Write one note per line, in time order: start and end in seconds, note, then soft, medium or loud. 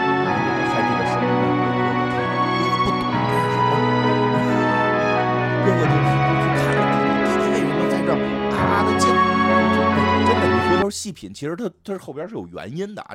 0.00 0.24 F#1 medium
0.00 0.31 F#2 medium
0.00 3.09 F#3 medium
0.00 0.23 A3 medium
0.00 0.24 A3 medium
0.00 0.32 A3 medium
0.00 0.24 C#4 medium
0.00 0.31 C#4 medium
0.00 0.24 F#4 medium
0.00 0.28 F#4 medium
0.00 3.08 F#4 medium
0.00 3.16 F#4 medium
0.00 0.28 A4 medium
0.00 0.32 A4 medium
0.00 0.32 C#5 medium
0.00 3.01 F#5 medium
0.00 0.27 A5 loud
0.00 0.28 A5 medium
0.00 0.32 C#6 medium
0.04 0.31 C#3 medium
0.04 0.28 C#4 medium
0.26 1.18 B1 medium
0.26 5.81 B1 medium
0.26 3.12 B2 medium
0.26 3.09 F#3 medium
0.26 5.80 B3 medium
0.26 0.50 B3 medium
0.26 3.09 D4 medium
0.26 1.21 E4 medium
0.26 1.20 G#4 loud
0.26 1.20 G#5 loud
0.26 1.19 G#5 medium
0.50 2.65 B3 soft
0.50 0.74 D4 medium
0.74 0.98 B3 medium
0.74 1.20 D4 medium
0.98 1.21 D4 medium
0.98 2.17 B4 medium
1.19 1.45 B3 medium
1.19 3.09 B3 medium
1.19 2.41 D4 medium
1.19 1.70 D4 medium
1.19 3.09 D4 medium
1.19 2.20 F#4 medium
1.19 3.09 B4 medium
1.19 2.16 F#5 medium
1.19 2.20 F#5 medium
1.45 1.69 D4 medium
1.67 1.93 B3 medium
1.67 2.18 F#4 medium
1.67 4.48 B5 medium
1.93 2.18 D4 medium
2.16 2.42 B3 medium
2.16 2.67 E4 medium
2.16 3.80 B4 medium
2.16 2.85 C#5 medium
2.16 3.12 C#6 loud
2.16 2.91 C#6 medium
2.41 2.65 D4 medium
2.41 3.16 D4 medium
2.65 2.89 B3 medium
2.65 5.61 B3 medium
2.65 3.13 F#4 medium
2.86 3.11 D4 medium
2.91 3.17 F#3 medium
3.09 4.01 B1 medium
3.09 5.88 B2 medium
3.09 3.32 G#3 medium
3.09 5.84 G#3 medium
3.09 8.53 B3 medium
3.09 3.55 D#4 medium
3.09 5.68 D#4 medium
3.09 4.51 B4 medium
3.09 4.48 B5 loud
3.09 4.47 B5 medium
3.13 3.58 G#4 medium
3.33 3.57 B3 medium
3.56 3.80 D#4 medium
3.56 5.38 D#4 medium
3.56 4.04 A4 medium
3.80 4.03 B3 medium
3.80 5.16 B4 medium
4.03 4.26 G#3 medium
4.03 5.80 B3 medium
4.03 5.80 D#4 medium
4.03 4.50 G#4 medium
4.03 5.81 B4 medium
4.27 4.49 B3 medium
4.27 4.71 D#5 medium
4.48 4.73 D#4 medium
4.48 5.85 F#4 medium
4.48 4.96 A4 medium
4.48 4.94 A5 medium
4.48 4.96 A5 medium
4.48 5.88 B5 medium
4.72 4.95 B3 medium
4.72 5.88 D#5 medium
4.94 5.17 G#3 medium
4.94 5.19 G#4 medium
4.94 6.29 G#4 medium
4.94 5.17 G#5 loud
4.94 5.18 G#5 medium
5.16 5.39 B3 medium
5.16 5.40 F#4 medium
5.16 5.88 B4 medium
5.16 5.40 F#5 loud
5.16 5.41 F#5 medium
5.38 5.65 D4 medium
5.38 5.61 D#4 medium
5.38 5.88 D#4 medium
5.38 5.62 D5 loud
5.43 5.64 D5 medium
5.61 5.84 B3 medium
5.61 5.88 B3 medium
5.61 5.88 D#4 medium
5.61 5.85 D#5 loud
5.61 5.85 D#5 medium
5.83 8.57 C#2 loud
5.83 6.72 C#2 medium
5.83 8.61 C#3 medium
5.83 7.17 C#3 loud
5.83 6.04 G#3 medium
5.83 8.53 G#3 medium
5.83 10.82 C#4 medium
5.83 8.56 E4 medium
5.83 6.74 E4 medium
5.83 6.55 F#4 loud
5.83 6.52 F#5 loud
5.87 6.53 F#5 loud
6.07 6.29 C#4 medium
6.07 6.52 C#4 medium
6.29 6.52 G#3 medium
6.29 7.88 G#4 medium
6.53 6.75 C#4 medium
6.53 8.11 C#4 medium
6.53 6.79 D4 medium
6.53 6.75 D5 medium
6.53 6.76 D5 medium
6.74 6.97 G#3 medium
6.74 8.54 G#3 medium
6.74 8.54 C#4 medium
6.74 7.68 E4 medium
6.74 7.21 G#4 medium
6.74 8.54 G#4 medium
6.74 7.20 C#5 medium
6.74 7.66 E5 loud
6.74 7.68 E5 medium
6.98 7.21 C#4 medium
6.98 7.43 G#5 medium
7.20 7.43 G#3 medium
7.20 7.67 F#4 medium
7.20 7.65 C#5 medium
7.44 7.67 C#4 medium
7.44 8.61 G#5 medium
7.66 7.89 G#3 medium
7.66 8.12 E4 medium
7.66 9.69 C#5 medium
7.89 8.12 C#4 medium
7.89 8.61 G#4 medium
8.12 8.35 G#3 medium
8.12 9.02 C#4 medium
8.12 8.57 G#4 medium
8.34 8.61 G#3 medium
8.34 8.55 C#4 medium
8.56 10.82 F#2 medium
8.56 9.89 F#2 loud
8.56 9.45 F#2 medium
8.56 10.82 F#2 loud
8.56 10.82 F#3 loud
8.56 10.82 A3 loud
8.56 10.82 C#4 loud
8.56 10.82 F#4 medium
8.56 9.47 F#4 loud
8.56 9.94 C#5 loud
8.56 9.89 C#6 loud
8.56 9.90 C#6 loud
8.80 10.82 F#3 medium
9.03 10.82 C#4 medium
9.25 10.82 A3 medium
9.48 10.82 F#3 medium
9.48 10.82 A3 medium
9.48 10.82 C#4 medium
9.48 10.36 F#4 medium
9.48 9.93 A4 loud
9.70 10.14 C#5 medium
9.92 10.37 G#4 loud
9.92 10.39 B4 loud
9.92 10.82 F#5 medium
9.92 10.37 B5 loud
9.92 10.39 B5 loud
10.37 10.82 F#4 medium
10.37 10.82 A4 loud
10.37 10.82 A5 loud
10.62 10.82 A4 medium